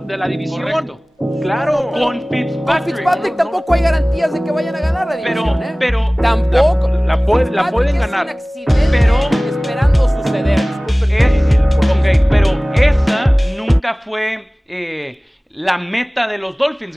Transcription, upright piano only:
0.00 0.19 C#2 medium
0.00 0.19 E3 medium
0.00 0.19 G#3 medium
0.00 0.20 B3 medium
0.00 0.20 D#4 medium
0.24 0.84 C#2 medium
0.24 0.84 E3 medium
0.24 0.84 G#3 medium
0.24 0.84 B3 medium
0.24 0.84 D#4 loud
1.20 2.22 C#2 medium
1.20 2.22 E3 medium
1.20 2.22 G#3 medium
1.20 2.23 B3 medium
1.20 2.23 D#4 loud
2.30 3.30 C#2 medium
2.30 3.31 E3 medium
2.30 3.31 G#3 medium
2.30 3.31 B3 medium
2.30 3.31 D#4 loud
3.68 4.27 E3 medium
3.68 4.27 F#3 medium
3.68 4.28 B3 medium
3.68 4.28 E4 loud
4.31 5.20 E3 medium
4.31 5.20 F#3 medium
4.31 5.20 B3 medium
4.31 5.20 E4 medium
5.26 5.85 E3 medium
5.26 5.85 F#3 medium
5.26 5.85 B3 medium
5.26 5.85 E4 medium
6.18 7.21 E3 medium
6.18 7.21 F#3 medium
6.18 7.21 B3 medium
6.18 7.22 E4 loud
7.31 8.31 E3 medium
7.31 8.31 F#3 medium
7.31 8.31 B3 medium
7.31 8.32 E4 medium
8.67 9.27 C#2 loud
8.67 9.27 E3 medium
8.67 9.27 G#3 medium
8.67 9.27 B3 medium
8.67 9.27 D#4 loud
9.30 10.19 C#2 medium
9.30 10.19 E3 medium
9.30 10.19 G#3 medium
9.30 10.20 B3 medium
9.30 10.20 D#4 loud
10.24 10.84 C#2 medium
10.24 10.84 E3 medium
10.24 10.84 G#3 medium
10.24 10.84 B3 medium
10.24 10.84 D#4 loud
11.20 12.22 C#2 loud
11.20 12.22 E3 medium
11.20 12.22 G#3 medium
11.20 12.23 B3 medium
11.20 12.23 D#4 loud
12.30 13.30 C#2 medium
12.30 13.31 E3 medium
12.30 13.31 G#3 medium
12.30 13.31 B3 medium
12.30 13.31 D#4 loud
13.68 13.81 E3 loud
13.68 13.81 F#3 medium
13.68 13.81 B3 medium
13.68 13.81 E4 loud

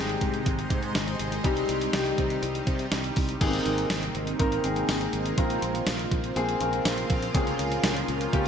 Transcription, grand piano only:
0.00 1.46 G#3 medium
0.00 1.44 C4 medium
0.00 1.45 D#4 medium
0.00 0.67 G4 medium
0.00 1.47 G#4 medium
1.44 1.79 G3 medium
1.44 1.79 C4 medium
1.44 1.79 D#4 medium
1.44 1.79 G4 medium
1.93 2.63 G3 medium
1.93 2.63 C4 medium
1.93 2.63 D#4 medium
1.93 2.63 G4 medium
3.40 4.10 A#3 medium
3.40 3.47 B3 medium
3.40 4.11 D#4 medium
3.40 4.11 G#4 medium
3.47 4.13 C4 medium
4.39 4.57 A#3 medium
4.39 4.57 C4 medium
4.39 4.57 D#4 medium
4.39 4.57 A#4 loud
4.63 5.16 A#3 medium
4.63 5.16 C4 medium
4.63 5.16 D#4 medium
4.63 5.17 G#4 medium
5.37 6.07 A#3 medium
5.37 6.07 C4 medium
5.37 6.08 F4 medium
5.37 6.08 A#4 medium
6.36 6.53 A#3 medium
6.36 6.54 C4 medium
6.36 6.54 F4 medium
6.36 6.54 G#4 loud
6.60 7.13 A#3 medium
6.60 7.13 C4 medium
6.60 7.13 F4 medium
6.60 7.13 A#4 medium
7.34 8.04 A#3 medium
7.34 8.04 C#4 medium
7.34 8.04 F4 medium
7.34 8.05 G#4 medium
8.32 8.48 A#3 medium
8.32 8.48 C#4 medium
8.32 8.48 F4 medium
8.32 8.48 G4 loud

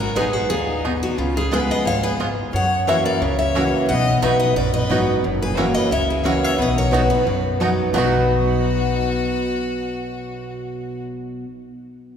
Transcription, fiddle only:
0.01 0.16 F#4 medium
0.17 0.35 D#4 medium
0.35 0.50 D#4 medium
0.51 0.98 D#4 medium
1.03 1.20 D#4 medium
1.19 1.35 C#4 medium
1.35 1.51 F4 medium
1.51 1.68 G#4 medium
1.69 1.84 B4 medium
1.85 2.02 C#5 medium
2.03 2.18 G#4 medium
2.53 2.85 C#5 medium
2.87 3.03 C#5 medium
3.05 3.20 A#4 medium
3.20 3.37 A#4 medium
3.38 3.85 C#5 medium
3.88 4.20 D#5 loud
4.23 4.39 B4 medium
4.40 4.55 B4 medium
4.57 4.73 B4 medium
4.75 5.13 B4 medium
5.42 5.60 G#4 medium
5.58 5.75 A#4 medium
5.76 5.91 B4 medium
5.91 6.08 C#5 medium
6.09 6.24 E4 medium
6.26 6.43 A#4 medium
6.41 6.58 C#5 medium
6.58 6.75 B4 medium
6.75 6.91 A#4 medium
6.93 7.09 F#4 medium
7.09 7.56 F#4 medium
7.94 11.03 F#4 medium

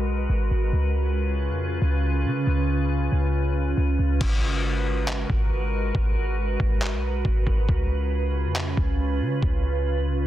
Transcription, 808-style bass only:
0.00 0.28 B1 medium
0.29 0.50 G#1 loud
0.51 0.72 G#1 loud
0.73 1.51 C#2 loud
1.49 1.80 F2 medium
1.82 2.27 C#2 loud
2.25 2.46 C#3 loud
2.47 3.10 C#2 loud
3.12 3.75 C#2 medium
3.77 3.98 C#2 loud
3.99 4.20 C#2 loud
4.21 5.26 G#1 loud
5.30 5.92 G#1 loud
5.95 6.57 G#1 loud
6.60 6.94 G#1 loud
6.92 7.23 B1 medium
7.25 7.46 G#1 loud
7.47 7.68 G#1 loud
7.69 8.46 C#2 loud
8.45 8.76 F2 loud
8.77 9.22 C#2 loud
9.21 9.41 C#3 loud
9.43 10.27 C#2 loud

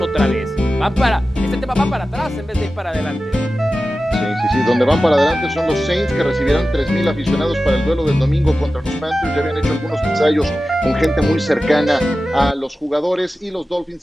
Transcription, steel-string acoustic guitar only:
0.18 0.29 C3 medium
0.18 0.29 G3 loud
0.18 0.29 B3 loud
0.18 0.29 E4 loud
0.18 0.30 G4 loud
0.57 0.79 C3 medium
0.57 0.79 G3 medium
0.57 0.79 B3 medium
0.57 0.79 E4 medium
0.57 0.79 G4 medium
0.96 1.08 C3 medium
0.96 1.08 G3 medium
0.96 1.08 B3 medium
0.96 1.08 E4 medium
0.96 1.08 G4 loud
1.35 1.57 E3 medium
1.35 1.57 G3 medium
1.35 1.58 C#4 medium
1.35 1.58 E4 medium
1.35 1.58 A4 medium
1.75 1.87 E3 medium
1.75 1.87 G3 medium
1.75 1.87 C#4 loud
1.75 1.87 E4 loud
1.75 1.87 A4 loud
2.15 2.36 D3 medium
2.15 2.36 F3 medium
2.15 2.37 C4 medium
2.15 2.37 D4 medium
2.15 2.37 A4 medium
2.54 2.66 D3 medium
2.54 2.66 F3 medium
2.54 2.66 C4 medium
2.54 2.66 D4 loud
2.54 2.66 A4 medium
2.93 3.15 D3 medium
2.93 3.15 F3 medium
2.93 3.15 C4 medium
2.93 3.16 D4 medium
2.93 3.16 A4 medium
3.33 3.44 D3 medium
3.33 3.44 F3 medium
3.33 3.45 C4 medium
3.33 3.45 D4 loud
3.33 3.45 A4 medium
3.72 3.94 B2 medium
3.72 3.94 F#3 medium
3.72 3.94 A3 medium
3.72 3.94 D#4 medium
3.72 3.94 F#4 medium
4.12 4.23 B2 medium
4.12 4.23 F#3 medium
4.12 4.24 A3 medium
4.12 4.24 D#4 loud
4.12 4.24 F#4 medium
4.52 4.73 B2 medium
4.52 4.73 F#3 medium
4.52 4.73 A3 medium
4.52 4.73 D#4 medium
4.52 4.74 F#4 medium
4.91 5.02 B2 medium
4.91 5.02 F#3 loud
4.91 5.03 A3 medium
4.91 5.03 D#4 loud
4.91 5.03 F#4 medium
5.29 5.51 E3 medium
5.29 5.52 B3 medium
5.29 5.52 D4 medium
5.29 5.52 G4 medium
5.70 5.81 E3 medium
5.70 5.81 B3 medium
5.70 5.81 D4 medium
5.70 5.81 G4 loud
6.08 6.30 E3 medium
6.08 6.30 B3 medium
6.08 6.31 D4 medium
6.08 6.31 G4 medium
6.47 6.59 E3 medium
6.47 6.59 B3 medium
6.47 6.60 D4 medium
6.47 6.60 G4 loud
6.87 7.09 E3 medium
6.87 7.09 G3 medium
6.87 7.09 C#4 medium
6.87 7.09 E4 medium
6.87 7.10 A4 medium
7.26 7.38 E3 medium
7.26 7.38 G3 medium
7.26 7.38 C#4 medium
7.26 7.39 E4 medium
7.26 7.39 A4 loud
7.67 7.88 E3 medium
7.67 7.89 G3 medium
7.67 7.89 C#4 medium
7.67 7.89 E4 medium
7.67 7.89 A4 medium
8.07 8.18 E3 medium
8.07 8.18 G3 medium
8.07 8.18 C#4 medium
8.07 8.18 E4 medium
8.07 8.18 A4 medium
8.46 8.67 D3 medium
8.46 8.67 F3 medium
8.46 8.68 C4 medium
8.46 8.68 D4 medium
8.46 8.68 A4 medium
8.86 8.96 D3 medium
8.86 8.96 F3 medium
8.86 8.97 C4 medium
8.86 8.97 D4 medium
8.86 8.97 A4 medium
9.24 9.46 D3 medium
9.24 9.46 F3 medium
9.24 9.46 C4 medium
9.24 9.46 D4 medium
9.24 9.46 A4 medium
9.63 9.75 D3 medium
9.63 9.75 F3 medium
9.63 9.75 C4 medium
9.63 9.75 D4 loud
9.63 9.75 A4 loud
10.03 10.25 D3 medium
10.03 10.25 F3 medium
10.03 10.25 A#3 medium
10.03 10.25 D4 medium
10.03 10.25 G4 medium
10.41 10.53 D3 medium
10.41 10.53 F3 medium
10.41 10.53 A#3 loud
10.41 10.54 D4 loud
10.41 10.54 G4 loud
10.82 11.03 C3 medium
10.82 11.03 G3 medium
10.82 11.04 A#3 medium
10.82 11.04 E4 medium
10.82 11.04 G4 medium
11.21 11.33 C3 loud
11.21 11.33 G3 medium
11.21 11.33 A#3 loud
11.21 11.33 E4 loud
11.21 11.33 G4 loud
11.62 11.83 F3 medium
11.62 11.83 A3 medium
11.62 11.83 C4 medium
11.62 11.83 E4 medium
11.62 11.83 A4 medium
12.00 12.11 F3 medium
12.00 12.12 A3 medium
12.00 12.12 C4 loud
12.00 12.12 E4 loud
12.00 12.12 A4 loud
12.39 12.51 F3 medium
12.39 12.51 A3 medium
12.39 12.51 C4 medium
12.39 12.51 E4 medium
12.39 12.51 A4 medium

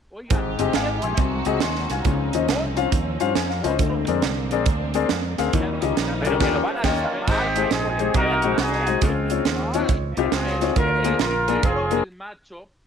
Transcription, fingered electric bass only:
0.31 0.55 G#1 medium
0.59 0.72 G1 medium
0.74 0.98 G#1 medium
1.03 1.16 A#1 medium
1.17 1.42 C2 medium
1.46 1.59 C#2 medium
1.62 1.86 D#2 medium
1.90 2.03 C2 medium
2.05 2.29 C#2 medium
2.33 2.46 D#2 medium
2.49 2.86 C2 medium
2.92 3.16 D#2 medium
3.21 3.34 G2 medium
3.36 3.60 F2 medium
3.64 3.77 C#2 medium
3.79 4.03 D2 loud
4.08 4.21 F2 medium
4.23 4.52 C2 medium
4.52 4.65 A#1 medium
4.66 5.03 D2 medium
5.10 5.34 F2 medium
5.39 5.51 D2 medium
5.53 5.78 D#2 loud
5.83 5.95 C#2 medium
5.97 6.26 A#1 medium
6.26 6.38 C2 medium
6.40 6.60 D#2 medium
6.84 7.03 D#2 medium
7.27 7.64 G#1 medium
7.71 8.08 A#1 medium
8.15 8.43 C2 medium
8.43 8.56 A#1 medium
8.58 8.95 C2 medium
9.02 9.39 C#2 medium
9.45 9.82 D#2 medium
9.89 10.13 C#2 medium
10.17 10.30 C2 medium
10.32 10.69 C#2 medium
10.76 11.13 D2 loud
11.19 11.56 A#1 loud
11.63 12.00 F1 medium

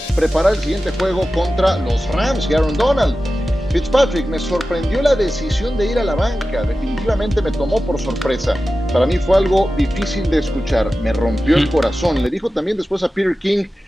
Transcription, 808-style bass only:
0.10 1.18 G1 loud
1.22 1.69 A#1 loud
1.67 1.80 G2 loud
1.79 1.89 A#1 loud
1.90 2.12 G1 loud
2.13 2.56 G1 loud
2.58 3.01 G1 loud
3.03 3.46 G1 loud
3.48 3.70 G1 loud
3.71 4.79 D#1 loud
4.83 5.48 D#1 loud
5.51 5.73 D#1 loud
5.74 6.17 D#1 loud
6.19 6.62 D#1 loud
6.64 7.07 D#1 loud
7.09 7.31 D#1 loud
7.31 8.40 F1 loud
8.44 8.91 A1 loud
8.89 9.02 F2 loud
9.01 9.11 A1 loud
9.12 9.33 F1 loud
9.34 9.78 F1 loud
9.80 10.23 F1 loud
10.25 10.68 F1 loud
10.70 10.91 F1 loud
10.92 12.01 A#1 loud
12.05 12.26 A#1 loud

